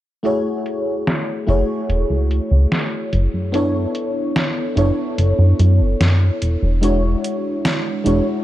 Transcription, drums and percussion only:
0.25 closed hi-hat medium
0.66 closed hi-hat medium
1.07 snare loud
1.07 closed hi-hat medium
1.49 closed hi-hat medium
1.90 closed hi-hat medium
2.31 closed hi-hat medium
2.72 snare loud
2.72 closed hi-hat medium
3.13 closed hi-hat medium
3.54 closed hi-hat medium
3.95 closed hi-hat medium
4.36 snare loud
4.36 closed hi-hat medium
4.77 closed hi-hat medium
5.18 closed hi-hat medium
5.59 closed hi-hat medium
6.01 snare loud
6.01 closed hi-hat medium
6.42 closed hi-hat medium
6.83 closed hi-hat medium
7.24 closed hi-hat medium
7.65 snare loud
7.65 closed hi-hat medium
8.06 closed hi-hat medium

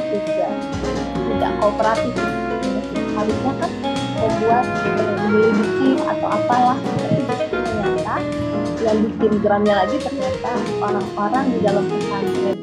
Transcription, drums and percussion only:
0.15 ride soft
0.26 kick soft
0.26 ride medium
0.61 hi-hat pedal soft
0.71 snare soft
0.83 snare medium
0.94 snare soft
1.15 kick medium
1.15 crash medium
1.28 kick soft
1.61 kick soft
1.61 hi-hat pedal medium
1.61 ride medium
1.82 snare medium
1.82 ride soft
1.95 kick soft
1.95 hi-hat pedal soft
1.95 ride medium
2.16 snare medium
2.16 ride medium
2.62 kick soft
2.62 hi-hat pedal medium
2.62 ride medium
2.83 ride soft
2.96 kick soft
2.96 ride medium
3.07 snare soft
3.17 snare soft
3.29 kick soft
3.29 snare soft
3.29 ride medium
3.50 kick soft
3.62 kick soft
3.62 hi-hat pedal soft
3.62 ride medium
3.83 ride soft
3.96 kick soft
3.96 hi-hat pedal medium
3.96 ride medium
4.17 ride soft
4.29 kick soft
4.29 snare soft
4.29 ride medium
4.50 kick medium
4.63 hi-hat pedal medium
4.74 snare soft
4.85 floor tom medium
4.96 snare medium
5.17 kick medium
5.17 crash medium
5.30 kick soft
5.41 snare soft
5.53 snare soft
5.63 kick soft
5.63 hi-hat pedal medium
5.63 ride medium
5.85 ride soft
5.97 kick soft
5.97 hi-hat pedal soft
5.97 ride medium
6.31 kick soft
6.31 ride medium
6.52 snare medium
6.52 ride medium
6.65 hi-hat pedal soft
6.86 snare soft
6.86 ride soft
6.98 kick soft
6.98 hi-hat pedal soft
6.98 ride medium
7.20 ride soft
7.31 kick soft
7.31 ride medium
7.65 kick soft
7.65 hi-hat pedal medium
7.65 ride medium
7.86 ride soft
7.98 kick soft
7.98 hi-hat pedal medium
7.98 ride medium
8.20 ride soft
8.32 kick soft
8.32 ride medium
8.64 floor tom soft
8.64 hi-hat pedal soft
8.76 snare soft
8.87 snare medium
8.98 high tom medium
9.09 high tom medium
9.20 high tom medium
9.32 kick medium
9.32 crash medium
9.66 kick soft
9.66 hi-hat pedal soft
9.66 ride medium
9.87 snare soft
9.99 kick soft
9.99 hi-hat pedal medium
9.99 ride medium
10.21 snare soft
10.21 ride soft
10.33 kick soft
10.33 ride soft
10.44 snare soft
10.55 snare soft
10.66 kick soft
10.66 hi-hat pedal soft
10.66 ride medium
10.88 ride soft
11.00 kick soft
11.00 ride medium
11.33 kick soft
11.33 ride medium
11.67 kick soft
11.67 hi-hat pedal soft
11.67 ride medium
11.89 ride soft
12.00 kick soft
12.00 hi-hat pedal medium
12.00 ride medium
12.34 kick soft
12.34 ride medium

